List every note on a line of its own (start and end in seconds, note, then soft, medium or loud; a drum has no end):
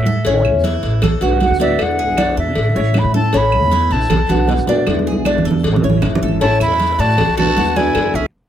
0.00 0.23 A2 medium
0.00 0.46 E5 medium
0.06 0.25 A4 medium
0.06 high conga medium
0.25 0.54 A1 loud
0.25 1.01 E3 medium
0.25 1.02 A3 medium
0.25 0.63 C#4 medium
0.25 1.02 C#4 medium
0.25 1.03 E4 medium
0.25 cowbell loud
0.25 high conga soft
0.45 high conga soft
0.45 claves medium
0.54 0.81 E2 loud
0.64 1.01 E4 medium
0.64 cowbell medium
0.64 high conga medium
0.83 1.01 A1 medium
0.83 cowbell medium
0.83 high conga soft
1.02 1.20 B1 loud
1.02 1.21 A4 medium
1.02 muted nylon-string guitar stroke medium
1.02 cowbell loud
1.02 high conga soft
1.02 low conga medium
1.02 claves medium
1.21 1.49 B1 loud
1.21 1.38 D3 medium
1.21 1.39 A3 medium
1.21 1.40 B3 medium
1.21 1.39 F#4 medium
1.21 1.59 F#4 medium
1.21 cowbell medium
1.21 high conga soft
1.39 1.58 D3 soft
1.39 1.59 A3 medium
1.39 1.58 B3 medium
1.39 1.58 F#4 medium
1.39 1.60 F#5 medium
1.39 cowbell medium
1.39 high conga medium
1.50 1.77 D2 medium
1.59 1.78 D3 medium
1.59 1.78 A3 medium
1.59 1.78 B3 medium
1.59 1.98 D4 loud
1.59 1.78 F#4 medium
1.59 1.84 E5 medium
1.59 cowbell medium
1.59 high conga medium
1.79 2.08 E2 loud
1.79 2.55 B2 medium
1.79 2.56 D3 medium
1.79 2.56 G#3 medium
1.79 2.56 B3 medium
1.79 2.57 E4 medium
1.79 2.38 F#5 loud
1.79 cowbell loud
1.79 high conga soft
1.79 claves medium
1.98 2.17 G#4 medium
1.98 high conga soft
2.08 2.35 B1 medium
2.17 2.36 D4 medium
2.17 cowbell medium
2.17 high conga loud
2.17 claves medium
2.37 2.55 E2 medium
2.37 2.74 A4 medium
2.37 3.00 E5 medium
2.37 high conga soft
2.55 2.74 A1 loud
2.55 muted nylon-string guitar stroke medium
2.55 cowbell loud
2.55 high conga soft
2.75 3.03 A1 loud
2.75 2.94 A3 medium
2.75 2.94 C#4 medium
2.75 2.94 E4 medium
2.75 3.13 C#5 medium
2.75 high conga soft
2.94 3.13 E3 medium
2.94 3.13 A3 medium
2.94 3.14 C#4 medium
2.94 3.13 E4 medium
2.94 cowbell medium
2.94 high conga medium
2.94 claves medium
2.98 3.15 B5 medium
3.04 3.32 A2 medium
3.14 3.33 A3 medium
3.14 3.33 C#4 medium
3.14 3.32 E4 medium
3.14 3.33 A4 medium
3.14 3.39 A5 medium
3.14 high conga medium
3.33 3.62 A1 loud
3.33 4.09 E3 medium
3.33 4.10 A3 medium
3.33 3.71 C#4 medium
3.33 4.10 C#4 medium
3.33 4.11 E4 medium
3.33 cowbell loud
3.33 high conga soft
3.37 3.94 B5 loud
3.52 high conga soft
3.52 claves medium
3.62 3.90 E2 medium
3.72 4.09 E4 medium
3.72 cowbell medium
3.72 high conga medium
3.91 4.09 A#1 medium
3.91 4.49 A5 loud
3.91 cowbell medium
3.91 high conga soft
4.10 4.29 B1 loud
4.10 4.29 A4 medium
4.10 muted nylon-string guitar stroke medium
4.10 cowbell loud
4.10 high conga soft
4.10 low conga medium
4.10 claves medium
4.29 4.57 B1 loud
4.29 4.48 D3 medium
4.29 4.48 A3 medium
4.29 4.48 B3 medium
4.29 4.48 F#4 medium
4.29 4.67 F#4 medium
4.29 cowbell medium
4.29 high conga soft
4.29 low conga medium
4.48 4.67 A3 medium
4.48 4.68 B3 medium
4.48 4.67 F#4 medium
4.48 cowbell medium
4.48 high conga medium
4.59 4.86 B2 medium
4.67 4.87 D3 medium
4.67 4.87 A3 medium
4.67 4.87 B3 medium
4.67 5.06 D4 medium
4.67 4.86 F#4 medium
4.67 cowbell medium
4.67 high conga medium
4.86 5.16 E2 loud
4.86 5.63 B2 medium
4.86 5.64 D3 medium
4.86 5.64 G#3 medium
4.86 5.65 B3 medium
4.86 5.64 E4 medium
4.86 cowbell loud
4.86 high conga loud
4.86 claves medium
4.99 high conga medium
5.07 5.25 G#4 medium
5.12 high conga medium
5.16 5.44 B1 loud
5.25 5.45 D4 medium
5.25 cowbell medium
5.25 high conga medium
5.25 claves medium
5.38 low conga medium
5.45 5.63 E2 medium
5.45 5.82 A4 medium
5.51 low conga loud
5.63 5.82 A1 medium
5.63 muted nylon-string guitar stroke medium
5.63 cowbell loud
5.63 low conga medium
5.76 low conga loud
5.82 6.02 A1 loud
5.82 6.02 A3 medium
5.82 6.02 C#4 medium
5.82 6.01 E4 medium
5.82 6.21 C#5 medium
5.90 low conga medium
6.02 6.20 F#1 medium
6.02 6.21 E3 medium
6.02 6.21 A3 medium
6.02 6.22 C#4 medium
6.02 6.21 E4 medium
6.02 cowbell medium
6.02 low conga medium
6.02 claves medium
6.15 low conga loud
6.22 6.39 G#1 medium
6.22 6.41 A3 medium
6.22 6.41 C#4 medium
6.22 6.40 E4 medium
6.22 6.41 A4 medium
6.28 low conga medium
6.41 6.59 A1 medium
6.41 7.17 E3 medium
6.41 7.18 A3 medium
6.41 6.60 C#4 medium
6.41 7.19 C#4 medium
6.41 6.59 E4 medium
6.41 7.19 E4 medium
6.41 6.59 A5 loud
6.41 cowbell loud
6.60 6.97 E2 loud
6.60 7.01 E4 medium
6.60 6.98 E4 medium
6.60 7.01 B5 loud
6.60 high conga soft
6.60 claves medium
6.80 cowbell medium
6.80 high conga medium
6.99 7.17 A2 loud
6.99 7.37 F#4 medium
6.99 7.37 D5 medium
6.99 7.38 A5 loud
6.99 cowbell medium
6.99 high conga soft
7.18 7.27 B1 loud
7.18 muted nylon-string guitar stroke medium
7.18 cowbell loud
7.18 high conga soft
7.18 low conga medium
7.18 claves medium
7.27 7.55 B1 medium
7.37 7.56 D3 medium
7.37 7.57 A3 medium
7.37 7.56 B3 medium
7.37 7.56 F#4 medium
7.37 7.79 F#4 loud
7.37 7.56 A4 medium
7.37 7.78 A5 loud
7.37 cowbell medium
7.37 high conga soft
7.37 low conga medium
7.56 7.93 D#2 medium
7.56 7.75 D3 medium
7.56 7.76 A3 medium
7.56 7.76 B3 medium
7.56 7.76 F#4 medium
7.56 7.75 F#4 medium
7.56 cowbell medium
7.56 high conga loud
7.76 7.95 D3 medium
7.76 7.95 A3 medium
7.76 7.95 B3 medium
7.76 8.17 E4 medium
7.76 7.94 F#4 medium
7.76 8.13 D5 medium
7.76 8.17 G#5 loud
7.76 cowbell medium
7.76 high conga medium
7.95 8.13 E2 loud
7.95 8.27 B2 medium
7.95 8.27 D3 medium
7.95 8.27 G#3 medium
7.95 8.27 B3 medium
7.95 8.27 E4 medium
7.95 cowbell loud
7.95 high conga soft
7.95 claves medium
8.14 8.27 B1 loud
8.14 8.27 C#4 medium
8.14 8.27 G#4 medium
8.14 8.27 E5 medium
8.14 high conga soft